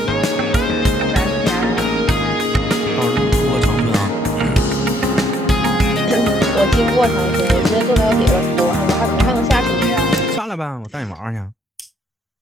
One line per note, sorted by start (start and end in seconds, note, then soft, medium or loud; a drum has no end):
0.00 0.07 A#3 medium
0.00 0.08 C#4 medium
0.00 0.08 D#4 medium
0.00 0.09 G#4 medium
0.00 4.53 A#4 medium
0.00 4.53 D#5 medium
0.00 4.53 G#5 medium
0.07 0.20 G#1 medium
0.07 0.50 A#3 medium
0.07 0.50 C#4 medium
0.07 0.50 D#4 medium
0.07 0.50 G#4 medium
0.07 0.51 C#5 loud
0.23 muted clean electric guitar stroke soft
0.23 snare loud
0.23 closed hi-hat medium
0.39 0.51 G#2 medium
0.39 0.49 C4 medium
0.53 0.96 A#3 medium
0.53 0.64 A#3 medium
0.53 0.96 C#4 medium
0.53 0.96 D#4 medium
0.53 0.97 G#4 medium
0.53 1.12 C5 medium
0.53 kick medium
0.53 closed hi-hat medium
0.69 0.81 D#2 loud
0.85 1.08 C#2 medium
0.85 muted clean electric guitar stroke soft
0.85 kick medium
0.85 closed hi-hat medium
1.00 1.56 A#3 medium
1.00 1.11 C4 medium
1.00 1.56 C#4 medium
1.00 1.57 D#4 medium
1.00 1.57 A#4 medium
1.16 1.39 C#2 medium
1.16 1.26 C#4 medium
1.16 1.46 C#5 medium
1.16 kick medium
1.16 closed hi-hat medium
1.46 1.70 A#1 medium
1.46 1.55 C5 medium
1.46 muted clean electric guitar stroke soft
1.46 snare loud
1.46 closed hi-hat medium
1.62 2.04 A#3 medium
1.62 1.73 A#3 medium
1.62 2.05 C#4 medium
1.62 2.05 D#4 medium
1.62 2.05 G#4 medium
1.78 2.01 A1 medium
1.78 1.88 C4 medium
1.78 2.07 A#4 medium
1.78 closed hi-hat medium
2.08 2.32 G#1 loud
2.08 2.51 A#3 medium
2.08 2.51 C#4 medium
2.08 2.19 D#4 medium
2.08 2.51 D#4 medium
2.08 2.51 F4 medium
2.08 3.90 G#4 medium
2.08 4.54 C6 medium
2.08 kick loud
2.08 closed hi-hat medium
2.40 muted clean electric guitar stroke soft
2.40 closed hi-hat medium
2.54 2.67 G#1 loud
2.54 2.97 A#3 medium
2.54 2.65 C4 medium
2.54 2.97 C#4 medium
2.54 2.97 D#4 medium
2.54 2.98 G#4 medium
2.54 kick medium
2.71 2.81 A#3 medium
2.71 snare loud
2.71 closed hi-hat medium
2.86 2.98 G#2 medium
3.01 3.44 A#3 medium
3.01 3.44 C#4 medium
3.01 3.44 D#4 medium
3.01 3.44 G#4 medium
3.01 muted clean electric guitar stroke soft
3.01 closed hi-hat medium
3.17 3.29 G#1 medium
3.17 3.27 G#3 medium
3.32 3.64 A#1 medium
3.32 muted clean electric guitar stroke soft
3.32 kick medium
3.32 closed hi-hat medium
3.47 4.04 A#3 medium
3.47 4.04 C#4 medium
3.47 4.04 D#4 medium
3.47 4.04 G#4 loud
3.63 3.87 G#1 medium
3.63 3.73 G#3 medium
3.63 kick medium
3.63 closed hi-hat medium
3.79 3.89 A#3 medium
3.94 4.06 G#2 loud
3.94 4.04 C4 medium
3.94 snare loud
3.94 closed hi-hat medium
4.09 4.52 A#3 medium
4.09 4.52 C#4 medium
4.09 4.52 D#4 medium
4.09 4.52 A#4 medium
4.25 4.37 G#1 medium
4.25 muted clean electric guitar stroke soft
4.25 closed hi-hat medium
4.41 4.52 A#1 medium
4.41 4.51 A#3 medium
4.55 4.91 C#2 loud
4.55 6.70 F3 medium
4.55 6.70 G#3 medium
4.55 4.98 C4 medium
4.55 4.98 C#4 medium
4.55 9.47 F4 medium
4.55 4.98 F4 medium
4.55 4.99 G#4 medium
4.55 6.70 C5 medium
4.55 kick loud
4.55 crash medium
4.71 muted clean electric guitar stroke soft
4.71 closed hi-hat soft
4.87 4.97 A#3 medium
4.87 closed hi-hat medium
5.02 5.26 C2 medium
5.02 5.59 C4 medium
5.02 5.13 C4 medium
5.02 5.59 C#4 medium
5.02 5.59 F4 medium
5.02 5.59 G#4 medium
5.02 closed hi-hat soft
5.18 5.28 C4 medium
5.18 snare loud
5.33 muted clean electric guitar stroke soft
5.33 closed hi-hat medium
5.49 5.72 C#2 medium
5.49 5.97 G#4 medium
5.49 kick medium
5.49 closed hi-hat medium
5.64 5.74 A#3 medium
5.64 6.06 C4 medium
5.64 6.07 C#4 medium
5.64 6.07 F4 medium
5.64 6.07 G#4 medium
5.64 closed hi-hat medium
5.80 6.03 C#3 loud
5.80 5.90 G#3 medium
5.80 kick medium
5.80 closed hi-hat medium
5.96 6.42 D#5 loud
5.96 closed hi-hat soft
6.10 6.39 C4 medium
6.10 6.39 C#4 medium
6.10 6.39 F4 medium
6.10 6.39 G4 medium
6.10 muted clean electric guitar stroke soft
6.10 closed hi-hat medium
6.26 6.38 C#2 medium
6.26 6.36 G#3 medium
6.26 closed hi-hat soft
6.41 6.65 C#2 medium
6.41 6.52 A#3 medium
6.41 6.72 C4 medium
6.41 6.72 C#4 medium
6.41 6.71 F4 medium
6.41 6.73 A#4 medium
6.41 6.56 C#5 medium
6.41 snare loud
6.57 6.72 C5 medium
6.57 closed hi-hat soft
6.72 6.96 D#2 loud
6.72 9.48 D#3 medium
6.72 9.48 G3 medium
6.72 7.43 A#3 medium
6.72 10.38 A#3 medium
6.72 7.43 D#4 medium
6.72 7.43 F4 medium
6.72 7.43 G4 medium
6.72 7.62 A#4 medium
6.72 muted clean electric guitar stroke soft
6.72 kick loud
6.72 closed hi-hat medium
6.88 6.98 C4 medium
6.88 closed hi-hat soft
7.03 7.39 D#2 loud
7.03 7.14 D#4 medium
7.03 closed hi-hat medium
7.19 closed hi-hat soft
7.34 muted clean electric guitar stroke soft
7.34 closed hi-hat medium
7.50 7.73 F2 medium
7.50 8.06 A#3 medium
7.50 7.60 C4 medium
7.50 8.06 D#4 medium
7.50 8.06 F4 medium
7.50 8.07 A#4 loud
7.50 kick loud
7.50 closed hi-hat medium
7.65 snare loud
7.80 7.91 A#3 medium
7.80 closed hi-hat medium
7.96 8.29 D#2 medium
7.96 muted clean electric guitar stroke soft
7.96 kick medium
7.96 closed hi-hat medium
8.12 8.54 A#3 medium
8.12 8.22 A#3 medium
8.12 8.54 D#4 medium
8.12 8.54 F4 medium
8.12 8.54 G4 medium
8.12 closed hi-hat medium
8.27 8.51 D#3 loud
8.27 kick medium
8.27 closed hi-hat medium
8.42 closed hi-hat soft
8.58 8.68 G3 medium
8.58 8.86 A#3 medium
8.58 8.87 D#4 medium
8.58 8.87 F4 medium
8.58 8.87 G4 medium
8.58 closed hi-hat medium
8.73 8.86 D#2 medium
8.73 closed hi-hat soft
8.89 9.20 D#2 medium
8.89 9.45 A#3 medium
8.89 9.45 D#4 medium
8.89 9.46 F4 medium
8.89 9.46 G4 medium
8.89 snare loud
9.04 closed hi-hat medium
9.20 9.43 B1 medium
9.20 9.30 F3 medium
9.20 kick medium
9.20 closed hi-hat medium
9.35 closed hi-hat soft
9.51 9.86 A#1 loud
9.51 10.38 C#3 medium
9.51 9.93 C4 medium
9.51 9.93 C#4 medium
9.51 10.38 F4 medium
9.51 9.93 F4 medium
9.51 9.94 A#4 medium
9.51 10.38 C5 medium
9.51 kick loud
9.51 closed hi-hat medium
9.66 muted clean electric guitar stroke soft
9.66 closed hi-hat soft
9.82 9.92 A#3 medium
9.82 closed hi-hat medium
9.97 10.21 G#1 medium
9.97 10.38 C4 medium
9.97 10.07 C4 medium
9.97 10.38 C#4 medium
9.97 10.38 F4 medium
9.97 10.38 C5 medium
9.97 closed hi-hat medium
10.13 10.23 C4 medium
10.13 snare loud
10.28 muted clean electric guitar stroke soft
10.28 closed hi-hat medium